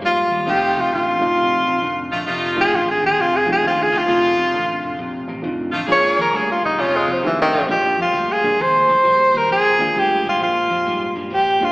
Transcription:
0.02 G#2 A#2 G3 F4
0.31 D#2 A#2 G3
0.46 F1 F2 C3 F3 A3 C4 D#4 F4 G4
0.77 C2 F2 C3 F4
0.92 A1 F2 D3 F4
1.20 F1 F2 D3 F3 A3 C4 D#4 F4
1.37 A#1 F2 C3
1.66 A1 F2 C3
1.82 F1 F2 D3
2.11 A#1 F2 D3 A3 D#4 F4
2.27 F1 F2 C3 A3 D#4 F4
2.56 A#1 F2 C3 F3 A3 C4 D#4 F4
2.61 G#4
2.72 A1 F2 D3 F4
2.91 G#4
3.01 D#2 F2 D3
3.06 G#4
3.18 F1 F2 C3 F4
3.36 G#4
3.46 C2 F2 C3 F3 A3 C4 D#4 F4
3.52 G#4
3.62 D#2 F2 D3
3.67 F4
3.82 G#4
3.92 D2 F2 D3 A3 D#4 F4
3.98 F4
4.07 F1 F2 C3 F3 A3 C4 D#4 F4
4.37 C2 F2 C3
4.54 A1 F2 D3
4.83 F1 F2 D3
4.99 A#1 F2 C3
5.27 A1 F2 C3
5.42 F1 F2 D3 F3 A3 C4 D#4 F4
5.72 A1 F2 D3 A3 D#4 F4
5.87 A#1 A#2 F3 G#3 A#3 D4 F4 G#4
5.92 C#5
6.18 D#2 A#2 F3 A#4
6.33 D2 A#2 G3 G#4
6.52 F4
6.63 E1 A#2 G3 D#4
6.78 F1 F2 C3 A3 C#4 D#4 F4
6.96 G#3
7.07 C2 F2 C3
7.11 F3
7.22 D#2 F2 D3 F3 A3 C4 D#4 G4
7.26 E3
7.42 D#3
7.52 A1 F2 D3 A3 D#4 F4
7.68 A#1 A#2 F3 G#3 A#3 D4 F4 G4
7.98 F2 A#2 F3 F4
8.13 D2 A#2 G3
8.32 G#4
8.43 A#1 A#2 G3 G#3 A#3 D4 G#4
8.59 D#2 A#2 F3 C5
8.89 D2 A#2 F3
9.04 A#1 A#2 G3
9.34 D#2 A#2 G3 A#4
9.50 A#1 A#2 F3 G#4
9.79 D#2 A#2 F3 G#3 A#3 D4 F4
9.95 D2 A#2 G3 G4
10.25 G#1 A#2 G3 F4
10.40 A#1 A#2 F3 F4
10.70 F2 A#2 F3
10.87 G#2 A#2 G3
11.16 G2 A#2 G3
11.30 A#1 A#2 F3 G4
11.61 F2 A#2 F3 G#3 A#3 D4 F4

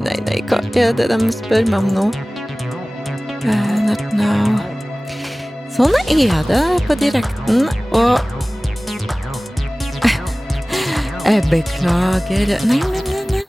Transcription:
Already playing: G#2 F#3 G#3 C#4 F#4 B4 D#5
0.03 G#2
0.16 closed hi-hat
0.27 G#2 G#3, closed hi-hat
0.50 G#3
0.62 G#2
0.73 F#2, closed hi-hat
0.85 C#3, closed hi-hat
0.96 G#2
1.20 G#2, closed hi-hat
1.32 closed hi-hat
1.43 G#3
1.55 G#2, closed hi-hat
1.66 F#2, closed hi-hat
1.78 C#3, closed hi-hat
1.90 G#2
2.02 closed hi-hat
2.13 C#3 B3 E5, closed hi-hat
2.36 C#4
2.44 E5
2.48 C#3
2.59 B2, closed hi-hat
2.71 F#3, closed hi-hat
2.82 C#3
3.06 C#3, closed hi-hat
3.18 closed hi-hat
3.29 C#4
3.41 C#3, closed hi-hat
3.52 B2, closed hi-hat
3.64 F#3, closed hi-hat
3.75 C#3
3.88 closed hi-hat
3.99 C#3, closed hi-hat
4.11 closed hi-hat
4.22 C#4
4.34 C#3
4.45 B2, closed hi-hat
4.57 F#3, closed hi-hat
4.68 C#3
4.81 closed hi-hat
5.85 G#2 F#3 G#3 B4, kick, closed hi-hat, crash, downlifter
6.08 G#3 D#5, kick, open hi-hat
6.20 G#2
6.31 F#2, kick, clap, closed hi-hat
6.43 C#3, closed hi-hat
6.54 G#2, kick, open hi-hat
6.78 G#2, kick, closed hi-hat
6.90 closed hi-hat
7.01 G#3, open hi-hat
7.13 G#2, closed hi-hat
7.24 F#2, kick, clap, closed hi-hat
7.36 C#3, closed hi-hat
7.48 G#2, open hi-hat
7.60 closed hi-hat
7.71 G#2, kick, closed hi-hat
7.94 G#3, kick, open hi-hat
8.06 G#2
8.17 F#2, kick, clap, closed hi-hat
8.29 C#3, closed hi-hat
8.41 G#2, kick, open hi-hat
8.64 G#2, kick, closed hi-hat
8.76 open hi-hat
8.87 G#3, open hi-hat
8.99 G#2, closed hi-hat
9.10 F#2, kick, clap, closed hi-hat
9.22 C#3, closed hi-hat
9.33 G#2, open hi-hat
9.46 closed hi-hat
9.57 C#3 B3 E5, kick, closed hi-hat
9.80 C#4 E5, kick, open hi-hat
9.92 C#3
10.03 B2, kick, clap, closed hi-hat
10.15 F#3, closed hi-hat
10.27 C#3, kick, open hi-hat
10.50 C#3, kick, closed hi-hat
10.62 closed hi-hat
10.73 C#4, open hi-hat
10.85 C#3, closed hi-hat
10.96 B2, kick, clap, closed hi-hat
11.09 F#3, closed hi-hat
11.20 C#3, open hi-hat
11.32 closed hi-hat
11.43 C#3 A#3, kick, closed hi-hat
11.66 C#4, kick, open hi-hat
11.78 C#3
11.89 B2, kick, clap, closed hi-hat
12.01 F#3, closed hi-hat
12.13 C#3, kick, open hi-hat
12.36 C#3, kick, closed hi-hat
12.48 open hi-hat
12.59 C#3, open hi-hat
12.71 C#3, closed hi-hat
12.82 kick, clap, closed hi-hat
12.95 E3, closed hi-hat
13.06 C#2, open hi-hat
13.18 closed hi-hat
13.29 G#2 F#3 G#3 B4, kick, closed hi-hat

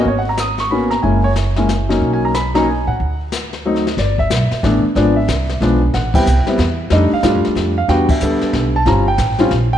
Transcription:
0.05 G#1 C#5, brush sweep, kick
0.18 F#5
0.29 A#5
0.37 D#6, snare, hi-hat pedal
0.58 C#6, snare
0.71 A#3 B3 C#4 F#4 B5
0.91 A#5, snare
1.02 F#1 G#3 A#3 C#4 E4 G#5, brush sweep, kick
1.24 C#5
1.36 snare, hi-hat pedal
1.56 G#3 A#3 C#4 E4, snare
1.69 snare, hi-hat pedal
1.89 F#3 A#3 C#4 D#4, snare
2.01 B1, brush sweep, kick
2.13 G#5
2.25 A#5
2.34 B5, snare, hi-hat pedal
2.54 F#3 A#3 C#4 D#4 A#5, snare
2.68 G#5
2.87 A2 F#5
3.00 D2, brush sweep, kick
3.32 snare, hi-hat pedal
3.53 snare
3.65 F#3 A3 C4 D#4
3.76 snare
3.87 snare
3.97 G1 D5, brush sweep, kick, snare
4.18 E5, kick
4.30 B1, kick, snare, hi-hat pedal
4.51 muted upright bass stroke, snare
4.63 A1 E3 A3 B3 D4, kick, snare
4.84 muted upright bass stroke
4.95 G#1 F3 G#3 B3 D4 D5, brush sweep, kick, snare
5.16 E5
5.28 C2, kick, snare, hi-hat pedal
5.49 snare
5.60 B1 F3 G#3 B3 D4, kick, snare
5.93 A1 F#5, brush sweep, kick, snare
6.14 G3 B3 C4 E4 G5, kick, crash
6.26 C2, hi-hat pedal
6.46 G3 B3 C4 E4, muted upright bass stroke, snare
6.58 E2, kick, snare
6.90 F2 G3 A3 D4 D#4 D#5, brush sweep, kick, snare
7.12 F5, muted upright bass stroke
7.23 G2 G3 A3 D4 F4, kick, snare, hi-hat pedal
7.35 F2
7.45 D#2, snare
7.55 F2, kick, snare
7.78 F5
7.88 E2 G3 B3 D4 F#4 G5, brush sweep, kick, snare
8.09 E5, kick, crash
8.20 D2 G3 B3 D4 A4, hi-hat pedal
8.41 muted upright bass stroke, snare
8.53 B1, kick, snare
8.76 A5
8.85 G1 G3 C4 C#4 F4 A#5, brush sweep, kick, snare
9.08 G5
9.18 A1, kick, snare, hi-hat pedal
9.38 G3 C4 C#4 F4, snare
9.51 A#1, kick, snare
9.73 G5

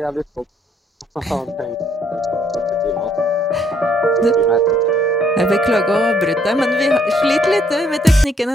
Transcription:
1.26 G5
1.47 D5
1.80 D#5
2.01 F5
2.11 D5
2.33 C5
2.54 D5
2.96 G5
3.18 D5
3.50 D#5
3.72 F5
3.82 D5
4.03 A#4
4.67 C5
4.88 D5
5.20 D#5
5.42 F5
5.52 D5
5.73 C5
5.94 D5
6.37 C5
6.58 D5
6.91 D#5
7.12 F5
7.22 D5
7.43 C5
8.07 G1 G6, closed hi-hat, crash

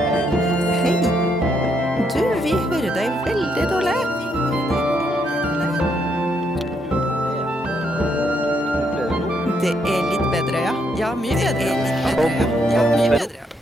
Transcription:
Already playing: D3 A3 F4 D5 F5 A6
0.13 G6, frame drum
0.30 F3 A3 F5 F6, frame drum
0.67 A3 F4 C5
0.85 E6, frame drum
1.04 A3 F4 C5 D6, frame drum
1.23 frame drum
1.41 C3 G3 E5 C6, frame drum
1.78 C4 E4 C5
1.97 A#3, frame drum
2.15 A3 E4 C5, frame drum
2.33 G3, frame drum
2.49 C3 C4 E4 A4 C5 E6, frame drum
2.70 F6
2.88 E4 G4 G6
3.05 A5
3.24 E4 G4 G6, frame drum
3.41 F6, frame drum
3.58 A#2 A#3 D4 A#4 D5, frame drum
3.79 A4
3.98 G4
4.34 C3 D4 F4 E6, frame drum
4.52 C6, frame drum
4.68 D3 A3 D4 D5 F5 D6, frame drum
4.89 E4
5.08 F4
5.25 D4 G6
5.44 D3 E3 F6, frame drum
5.63 frame drum
5.73 G6
5.77 F3 A3 F4 C5 A5, frame drum
5.82 C4
6.55 D3, frame drum
6.72 frame drum
6.90 C3 C4 G4 C5 E6, frame drum
7.11 A3
7.46 A5
7.64 E3 G3 G6, frame drum
7.83 F6, frame drum
7.96 D4 F4 A4, frame drum
8.00 D3 A3 F4
8.19 A#3
8.37 A3 A4
8.55 G4
8.74 A3 F4, frame drum
8.93 frame drum
9.06 F3 C4 F4 A4, frame drum
9.11 F3 A3 C6
9.29 D6
9.47 E6
9.66 F6
9.83 D3 D6, frame drum
10.02 frame drum
10.15 C3 C4 E4 G4
10.20 C3 G3 D6, frame drum
10.54 C4 E4 G4 A4
10.58 G3 C6
10.75 G4
10.93 F4, frame drum
11.12 E4, frame drum
11.27 C3 C4 E4 G4 E5, frame drum
11.31 C3 G3 E5
11.67 G5
11.85 A5
12.02 G3 E5 G5, frame drum
12.21 F5, frame drum
12.36 A#2 D4 A#4 D5, frame drum
12.41 A#2 A#3
12.57 G5
12.75 A5
12.93 G5
13.12 F5, frame drum

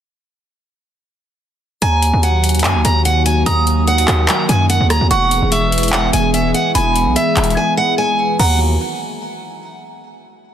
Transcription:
1.82 D#2 D#3 F#3 A#3 F#4 G#5 A#5, closed hi-hat
2.02 closed hi-hat
2.13 D#2
2.23 F#5, closed hi-hat
2.44 closed hi-hat
2.49 closed hi-hat
2.55 closed hi-hat
2.59 closed hi-hat
2.64 F#2 G#5, clap, closed hi-hat
2.75 D#2
2.85 D#2 A#5, closed hi-hat
3.05 F#5, closed hi-hat
3.26 G#5, closed hi-hat
3.46 D#2 A#5 D#6, closed hi-hat
3.67 closed hi-hat
3.88 F#5, closed hi-hat
3.98 closed hi-hat
4.08 D#2, cross-stick, clap, closed hi-hat
4.28 A#5, clap, closed hi-hat
4.49 F#2 G#5, closed hi-hat
4.70 F#5, closed hi-hat
4.80 D#2
4.90 A#5, cross-stick, closed hi-hat
5.01 D#2
5.10 E1 E3 G#3 B3 G#4 F#5 C#6, closed hi-hat
5.31 closed hi-hat
5.42 E1
5.52 E5, closed hi-hat
5.72 closed hi-hat
5.78 closed hi-hat
5.83 closed hi-hat
5.88 closed hi-hat
5.93 F#5, clap
6.13 E1 G#5, closed hi-hat
6.34 E5, closed hi-hat
6.54 F#5, closed hi-hat
6.75 E1 G#5 B5, closed hi-hat
6.96 closed hi-hat
7.07 B1
7.16 E5, closed hi-hat
7.37 E1, clap, closed hi-hat
7.44 closed hi-hat
7.50 closed hi-hat
7.57 G#5
7.77 F#5
7.98 G#5
8.39 D#2 D#3 F#3 A#3 F#4 F#5 A#5, crash

